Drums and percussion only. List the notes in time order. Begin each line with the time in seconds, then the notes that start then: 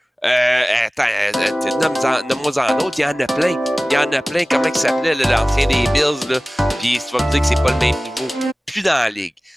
1.34 kick, closed hi-hat
1.47 closed hi-hat
1.71 closed hi-hat
1.83 kick, closed hi-hat
1.95 closed hi-hat
2.31 kick, closed hi-hat
2.44 closed hi-hat
2.69 closed hi-hat
2.80 kick, closed hi-hat
2.93 closed hi-hat
3.29 kick, closed hi-hat
3.42 closed hi-hat
3.66 closed hi-hat
3.78 kick, closed hi-hat
3.90 closed hi-hat
4.26 kick, closed hi-hat
4.39 closed hi-hat
4.64 closed hi-hat
4.75 kick, closed hi-hat
4.88 closed hi-hat
5.24 kick, closed hi-hat, ride
5.37 closed hi-hat
5.49 ride
5.61 closed hi-hat, ride
5.73 kick, snare, closed hi-hat, ride
5.86 snare, closed hi-hat
5.97 ride
6.22 kick, closed hi-hat, ride
6.34 closed hi-hat
6.46 ride
6.59 closed hi-hat
6.70 kick, snare, closed hi-hat, ride
6.83 closed hi-hat
6.95 ride
7.19 kick, closed hi-hat, ride
7.32 closed hi-hat
7.44 ride
7.56 closed hi-hat
7.68 kick, snare, closed hi-hat, ride
7.81 closed hi-hat
7.92 ride
8.05 ride
8.17 snare, closed hi-hat, ride
8.29 snare, closed hi-hat
8.41 ride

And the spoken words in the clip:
Euh, euh, euh, nomme-moi-en d'autres, il y en a plein. Il y en a plein. Comment il s'appelait, l'ancien des Bills, là? Puis tu vas me dire que c'est pas le même niveau. Plus dans la ligue.